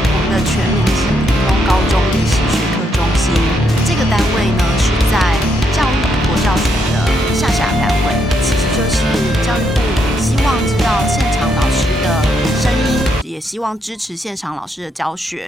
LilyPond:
<<
  \new Staff \with { instrumentName = "Lead electric guitar" } { \time 4/4 \key d \minor \tempo 4 = 145 r1 | r1 | r1 | r1 |
r4 a'4 f''4. d''8 | d''4 d''8 c''2 r8 | r4 a'4 f''4. d''8 | d''4 d''8 c''2 r8 | }
  \new Staff \with { instrumentName = "Distorted electric guitar" } { \clef bass \time 4/4 \key d \minor <d, a, d>8 <d, a,>8 <d, a,>8 <d, a,>8 <f, c f>8 <d, a,>8 <c g c'>8 <d, a, d>8~ | <d, a, d>8 <g, d g>8 <d, a,>8 <d, a, d>8 <a, e a>8 r8 <g, d g>8 <c g c'>8 | <d, a, d>8 <d, a,>8 <d, a,>8 <d, a,>8 <f, c f>8 <d, a,>8 <c g c'>8 <d, a, d>8~ | <d, a, d>8 <g, d g>8 <d, a,>8 <g, d g>8 <gis, ees gis>8 <d, a, d>4. |
<d, a, d>8 <d, a,>8 <f, c f>8 <d, a,>8 <d, a, d>8 <d, a,>8 <g, d g>8 <d, a,>8 | <c g c'>8 <f, c f>8 <d, a,>8 <d a d'>8 <d, a,>8 <a, e a>8 <d, a,>8 <d, a, d>8 | <d, a, d>8 <d, a,>8 <f, c f>8 <d, a,>8 <d, a, d>8 <d, a,>8 <g, d g>8 <d, a,>8 | <c g c'>8 <f, c f>8 <d, a,>8 <d a d'>8 <d, a,>8 <a, e a>8 <d, a,>8 <d, a, d>8 | }
  \new Staff \with { instrumentName = "Overdriven electric guitar" } { \clef bass \time 4/4 \key d \minor <d, a, d>8 <d, a,>8 <d, a,>8 <d, a,>8 <f, c f>8 <d, a,>8 <c g c'>8 <d, a, d>8~ | <d, a, d>8 <g, d g>8 <d, a,>8 <d, a, d>8 <a, e a>8 r8 <g, d g>8 <c g c'>8 | <d, a, d>8 <d, a,>8 <d, a,>8 <d, a,>8 <f, c f>8 <d, a,>8 <c g c'>8 <d, a, d>8~ | <d, a, d>8 <g, d g>8 <d, a,>8 <g, d g>8 <gis, ees gis>8 <d, a, d>4. |
<d, a, d>8 <d, a,>8 <f, c f>8 <d, a,>8 <d, a, d>8 <d, a,>8 <g, d g>8 <d, a,>8 | <c g c'>8 <f, c f>8 <d, a,>8 <d a d'>8 <d, a,>8 <a, e a>8 <d, a,>8 <d, a, d>8 | <d, a, d>8 <d, a,>8 <f, c f>8 <d, a,>8 <d, a, d>8 <d, a,>8 <g, d g>8 <d, a,>8 | <c g c'>8 <f, c f>8 <d, a,>8 <d a d'>8 <d, a,>8 <a, e a>8 <d, a,>8 <d, a, d>8 | }
  \new Staff \with { instrumentName = "Fingered electric bass" } { \clef bass \time 4/4 \key d \minor d,,8 d,,8 d,,8 d,,8 f,,8 d,,8 c,8 d,,8~ | d,,8 g,,8 d,,8 d,,8 a,,8 r8 g,,8 c,8 | d,,8 d,,8 d,,8 d,,8 f,,8 d,,8 c,8 d,,8~ | d,,8 g,,8 d,,8 g,,8 gis,,8 d,,4. |
d,,8 d,,8 f,,8 d,,8 d,,8 d,,8 g,,8 d,,8 | c,8 f,,8 d,,8 d,8 d,,8 a,,8 d,,8 d,,8 | d,,8 d,,8 f,,8 d,,8 d,,8 d,,8 g,,8 d,,8 | c,8 f,,8 d,,8 d,8 d,,8 a,,8 d,,8 d,,8 | }
  \new DrumStaff \with { instrumentName = "Drums" } \drummode { \time 4/4 <cymc bd>8. sn16 cymc4 <cymc bd sn>4 <cymc bd>8 bd8 | <cymc bd>8 bd8 cymc8 bd8 <cymc sn>4 <cymc bd>8 bd8 | <cymc bd>8. sn16 cymc4 <cymc bd sn>4 <cymc bd>8 bd8 | <cymc bd>8 bd16 sn16 cymc8 bd8 bd16 bd16 bd16 bd16 bd16 sn16 bd16 sn16 |
<cymc bd>8 hho8 <hho bd>8 hho8 <hho bd sn>8 hho8 <hho bd>8 hho8 | <hho bd>8 <hho bd>8 hho8 <hho bd>8 <hho sn>8 <hho bd>8 hho8 <hho bd>8 | <hho bd>8 hho8 <hho bd>8 hho8 <hho bd sn>8 hho8 <hho bd>8 hho8 | <hho bd>8 <hho bd>8 hho8 <hho bd>8 <hho sn>8 <hho bd>8 hho16 sn16 <hho bd>8 | }
>>